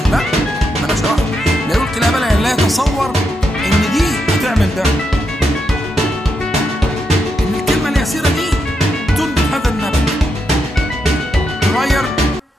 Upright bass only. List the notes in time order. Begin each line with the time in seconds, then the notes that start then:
0.06 E1
0.20 muted upright bass stroke
0.35 G#1
0.48 muted upright bass stroke
0.62 D2
0.77 E1
0.91 G#1
1.05 muted upright bass stroke
1.18 A1
1.33 C#2
1.46 E2
1.61 muted upright bass stroke
1.74 C#2
1.90 E2
2.04 E2
2.18 muted upright bass stroke
2.30 D2
2.45 muted upright bass stroke
2.60 F#2
2.73 muted upright bass stroke
2.87 B1
3.01 D2
3.15 F#2
3.30 muted upright bass stroke
3.43 A1
3.58 C#2
3.72 E2
3.87 muted upright bass stroke
4.00 C#2
4.14 E2
4.28 G2
4.42 muted upright bass stroke
4.57 F#2
4.71 muted upright bass stroke
4.84 C#2
4.99 muted upright bass stroke
5.13 G1
5.27 A1
5.41 C#2
5.55 muted upright bass stroke
5.70 D2
5.82 F#2
5.97 A2
6.11 muted upright bass stroke
6.26 F#2
6.39 A2
6.54 B2
6.68 muted upright bass stroke
6.82 B2
6.97 muted upright bass stroke
7.10 F#2
7.24 muted upright bass stroke
7.39 B1
7.53 D2
7.67 G#1
7.81 muted upright bass stroke
7.96 A1
8.10 C#2
8.25 E2
8.39 muted upright bass stroke
8.53 C#2
8.66 E2
8.81 G2
8.94 muted upright bass stroke
9.09 F#2
9.23 muted upright bass stroke
9.36 C#2
9.51 muted upright bass stroke
9.65 G1
9.79 A1
9.93 C#2
10.08 muted upright bass stroke
10.21 E1
10.35 G#1
10.49 B1
10.63 muted upright bass stroke
10.77 G#1
10.92 B1
11.05 C#2
11.20 muted upright bass stroke
11.34 D2
11.48 muted upright bass stroke
11.62 F#2
11.75 muted upright bass stroke
11.91 B1
12.04 D2
12.18 B1
12.32 muted upright bass stroke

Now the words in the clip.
لا. ما أنا شرحت. لا يلقي لها بالا يعني لا يتصور إن دي هتعمل ده. إن الكلمة اليسيرة دي تنبت هذا النبت. تغير